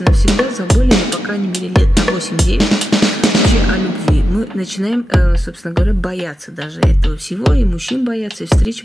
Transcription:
0.07 kick loud
0.07 cross-stick medium
0.28 snare medium
0.28 closed hi-hat medium
0.39 cross-stick medium
0.70 kick loud
0.70 open hi-hat loud
0.91 snare loud
1.12 closed hi-hat medium
1.55 closed hi-hat medium
1.76 kick loud
1.76 cross-stick medium
1.97 snare medium
1.97 closed hi-hat medium
2.08 cross-stick medium
2.39 kick medium
2.39 open hi-hat loud
2.60 snare medium
2.71 snare medium
2.81 closed hi-hat medium
2.93 snare medium
3.02 snare medium
3.24 snare loud
3.24 closed hi-hat medium
3.35 snare loud
3.45 kick loud
3.66 closed hi-hat medium
4.08 kick loud
4.08 closed hi-hat medium
4.50 closed hi-hat medium
4.93 closed hi-hat medium
5.14 kick loud
5.35 closed hi-hat medium
5.77 kick medium
5.77 closed hi-hat medium
6.19 closed hi-hat medium
6.62 closed hi-hat medium
6.83 kick loud
7.04 closed hi-hat medium
7.46 kick loud
7.46 closed hi-hat medium
7.88 closed hi-hat medium
8.31 closed hi-hat medium
8.52 kick loud

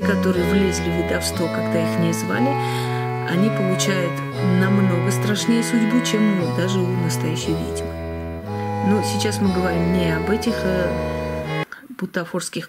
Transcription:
0.00 0.34 F#2 medium
0.00 0.35 F#2 medium
0.00 0.32 B3 soft
0.00 0.32 F#4 medium
0.00 0.33 A4 medium
0.00 0.36 B4 medium
0.00 0.37 C#5 medium
0.33 1.30 B3 medium
0.33 1.31 E4 medium
0.33 1.32 G#4 soft
0.33 0.86 B4 medium
0.38 1.32 E2 medium
0.38 1.38 E2 medium
0.38 1.34 G#4 medium
0.86 1.34 E5 medium
1.32 2.34 A2 medium
1.32 4.30 C#4 medium
1.32 4.30 E4 soft
1.32 4.31 A4 medium
1.36 2.31 A2 medium
1.36 3.36 A4 medium
1.36 2.05 E5 loud
2.34 3.32 B2 medium
2.34 3.30 B2 medium
2.34 2.86 G#5 loud
2.85 3.33 F#5 medium
3.34 4.33 C#3 medium
3.34 4.31 C#3 medium
3.34 4.37 C#5 medium
3.34 3.86 E5 medium
3.85 4.35 C#5 medium
4.32 5.36 B2 medium
4.32 5.35 B2 medium
4.32 6.37 B3 soft
4.32 6.37 E4 soft
4.32 6.38 G#4 soft
4.32 5.28 G#4 medium
4.32 5.40 C#5 medium
5.38 6.44 E3 medium
5.38 6.39 E3 medium
5.38 5.92 G#4 medium
5.38 6.42 B4 medium
5.91 6.44 C#5 medium
6.40 7.45 B2 medium
6.40 7.41 B3 soft
6.40 7.42 D#4 soft
6.40 7.43 F#4 soft
6.40 6.94 B4 medium
6.44 7.42 B2 soft
6.94 7.45 A4 medium
7.42 8.45 E2 medium
7.42 9.42 B3 soft
7.42 9.43 E4 soft
7.42 9.44 G#4 soft
7.42 8.49 E5 medium
7.47 8.43 E2 soft
8.46 9.44 G#2 soft
8.46 9.49 G#2 medium
8.46 9.44 B4 medium
8.46 9.50 G#5 medium
9.44 10.43 C#4 soft
9.44 10.44 F#4 soft
9.44 10.45 A4 soft
9.44 10.46 A4 medium
9.48 10.48 E2 medium
9.48 10.44 E2 soft
9.48 9.75 F#5 medium
9.73 10.25 E5 loud
10.24 10.47 F#5 medium
10.44 11.43 D#2 medium
10.44 11.63 B3 soft
10.44 11.63 F#4 soft
10.44 11.63 A4 medium
10.44 11.45 B4 medium
10.44 11.44 D#5 medium
10.48 11.45 D#2 medium
11.46 11.63 D#3 medium
11.46 11.63 G#4 medium
11.46 11.63 C#5 loud

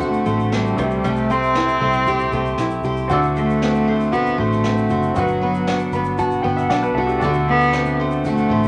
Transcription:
0.00 0.22 D2 loud
0.00 0.83 D3 medium
0.00 0.26 A3 medium
0.00 0.78 A3 medium
0.00 0.52 C4 medium
0.00 0.73 D4 medium
0.00 0.74 F#4 medium
0.00 0.83 F#4 medium
0.00 0.26 C5 medium
0.00 0.76 D5 medium
0.00 0.83 F#5 medium
0.00 kick medium
0.00 shaker medium
0.04 0.57 A3 medium
0.13 shaker soft
0.26 0.74 A1 medium
0.26 1.08 A3 medium
0.26 1.30 C5 medium
0.26 kick medium
0.26 shaker medium
0.40 shaker soft
0.52 1.06 G3 medium
0.52 1.57 C4 medium
0.52 0.84 D4 soft
0.52 snare medium
0.52 shaker medium
0.66 shaker soft
0.76 1.02 C2 medium
0.76 1.04 C3 medium
0.76 1.03 G3 medium
0.76 2.80 A3 medium
0.76 2.80 G4 soft
0.76 2.81 C5 medium
0.76 kick medium
0.76 shaker medium
0.91 shaker soft
1.04 1.77 C2 medium
1.04 3.11 C3 medium
1.04 3.10 G3 medium
1.04 1.32 A3 loud
1.04 2.07 G4 medium
1.04 1.55 G5 medium
1.04 shaker medium
1.16 shaker soft
1.30 1.81 A3 medium
1.30 2.85 C4 loud
1.30 1.82 C5 medium
1.30 shaker medium
1.43 shaker soft
1.55 2.59 E4 medium
1.55 2.07 G5 medium
1.55 snare loud
1.55 shaker medium
1.68 shaker soft
1.80 2.28 C2 loud
1.80 2.33 A3 medium
1.80 2.33 C5 medium
1.80 kick medium
1.93 shaker soft
2.06 2.83 G4 medium
2.06 3.11 G5 medium
2.06 kick medium
2.06 shaker medium
2.20 shaker soft
2.32 2.56 C2 medium
2.32 3.36 A3 medium
2.32 2.85 C5 medium
2.32 kick medium
2.32 shaker soft
2.46 shaker soft
2.57 2.82 B1 medium
2.57 3.16 E4 medium
2.57 snare medium
2.57 shaker medium
2.71 shaker soft
2.83 3.08 C2 medium
2.83 3.10 G4 medium
2.83 3.37 C5 medium
2.83 shaker medium
2.97 shaker soft
3.08 4.35 D2 medium
3.08 6.61 D3 medium
3.08 5.16 A3 medium
3.08 5.11 C4 medium
3.08 5.12 F#4 medium
3.08 4.12 F#4 medium
3.08 kick loud
3.08 shaker medium
3.12 5.13 D5 medium
3.12 3.62 F#5 medium
3.23 shaker soft
3.36 4.14 A3 loud
3.36 3.86 A3 soft
3.36 3.87 C5 soft
3.36 shaker medium
3.50 shaker soft
3.62 4.63 C4 medium
3.62 4.14 F#5 medium
3.62 snare loud
3.62 shaker medium
3.75 shaker soft
3.88 4.37 A3 medium
3.88 4.39 C5 medium
4.00 shaker soft
4.12 4.40 B3 medium
4.12 4.90 F#4 medium
4.12 5.16 F#5 medium
4.12 kick medium
4.12 shaker medium
4.26 shaker soft
4.38 4.86 A1 medium
4.38 5.16 A3 medium
4.38 5.21 A3 medium
4.38 4.90 C5 medium
4.38 kick medium
4.52 snare soft
4.52 shaker soft
4.64 5.21 C4 medium
4.64 8.03 F#4 medium
4.64 snare medium
4.64 shaker medium
4.77 shaker soft
4.90 5.14 F#1 medium
4.90 5.18 F#4 medium
4.90 5.22 C5 soft
4.90 shaker medium
5.03 shaker soft
5.14 5.89 G1 medium
5.14 6.92 F#3 medium
5.14 6.16 F#3 medium
5.14 6.71 B3 medium
5.14 6.43 F#4 medium
5.14 6.18 F#4 medium
5.14 5.67 F#5 medium
5.14 kick loud
5.14 shaker medium
5.19 6.44 B4 medium
5.28 shaker medium
5.42 5.94 B3 medium
5.42 5.92 B4 medium
5.55 shaker medium
5.67 6.71 D4 medium
5.67 6.19 F#5 medium
5.67 snare loud
5.67 shaker medium
5.79 shaker soft
5.92 6.40 G1 loud
5.92 6.43 B3 medium
5.92 6.44 B4 medium
5.92 6.17 B5 medium
5.92 shaker medium
6.05 shaker medium
6.18 6.97 F#4 medium
6.18 7.22 F#5 medium
6.18 6.43 A5 medium
6.18 kick medium
6.18 shaker medium
6.31 shaker soft
6.42 6.68 G1 medium
6.42 7.27 B3 medium
6.42 6.96 B4 medium
6.42 6.56 F#5 medium
6.42 6.68 G5 medium
6.42 kick medium
6.57 6.69 E5 medium
6.57 snare soft
6.57 shaker soft
6.69 6.93 B1 medium
6.69 7.28 D4 medium
6.69 7.22 D4 medium
6.69 6.82 D5 medium
6.69 6.94 F#5 medium
6.69 snare medium
6.69 shaker medium
6.83 6.95 B4 medium
6.83 shaker soft
6.95 7.19 C2 medium
6.95 7.23 F#4 medium
6.95 7.08 A4 medium
6.95 7.28 B4 medium
6.95 7.19 E5 medium
7.07 7.33 G4 medium
7.07 shaker soft
7.18 8.46 D2 medium
7.18 8.68 D4 medium
7.18 8.68 F#4 medium
7.18 kick loud
7.18 shaker medium
7.22 8.68 D3 medium
7.22 8.68 A3 medium
7.22 8.25 F#4 medium
7.22 8.68 D5 medium
7.22 7.73 F#5 medium
7.33 shaker soft
7.48 8.01 A3 soft
7.48 7.96 B3 loud
7.61 shaker medium
7.73 8.68 C4 medium
7.73 8.25 F#5 medium
7.73 snare loud
7.73 shaker medium
7.85 shaker medium
8.00 8.51 A3 medium
8.00 8.51 C5 medium
8.11 shaker medium
8.25 8.68 A3 loud
8.25 8.68 F#4 medium
8.25 8.68 F#5 medium
8.25 kick medium
8.25 shaker medium
8.37 shaker medium
8.50 8.68 A1 loud
8.50 8.68 A3 medium
8.50 8.68 C5 medium
8.50 kick medium
8.64 shaker soft

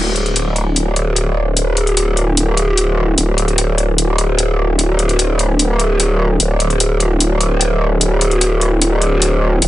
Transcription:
0.00 3.16 D1 medium
0.16 closed hi-hat soft
0.26 closed hi-hat soft
0.36 closed hi-hat medium
0.56 closed hi-hat soft
0.76 closed hi-hat medium
0.96 closed hi-hat soft
1.16 closed hi-hat medium
1.57 closed hi-hat medium
1.77 closed hi-hat soft
1.87 closed hi-hat soft
1.97 closed hi-hat medium
2.17 closed hi-hat soft
2.37 closed hi-hat medium
2.57 closed hi-hat soft
2.77 closed hi-hat medium
3.18 6.38 D1 medium
3.18 closed hi-hat medium
3.38 closed hi-hat soft
3.48 closed hi-hat soft
3.58 closed hi-hat medium
3.78 closed hi-hat soft
3.98 closed hi-hat medium
4.18 closed hi-hat soft
4.39 closed hi-hat medium
4.79 closed hi-hat medium
4.99 closed hi-hat soft
5.09 closed hi-hat soft
5.19 closed hi-hat medium
5.39 closed hi-hat soft
5.59 closed hi-hat medium
5.80 closed hi-hat soft
6.00 closed hi-hat medium
6.40 9.60 D1 medium
6.40 closed hi-hat medium
6.60 closed hi-hat soft
6.70 closed hi-hat soft
6.80 closed hi-hat medium
7.00 closed hi-hat soft
7.20 closed hi-hat medium
7.41 closed hi-hat soft
7.61 closed hi-hat medium
8.01 closed hi-hat medium
8.21 closed hi-hat soft
8.31 closed hi-hat soft
8.41 closed hi-hat medium
8.61 closed hi-hat soft
8.82 closed hi-hat medium
9.02 closed hi-hat soft
9.22 closed hi-hat medium
9.62 9.68 D1 medium
9.62 closed hi-hat medium

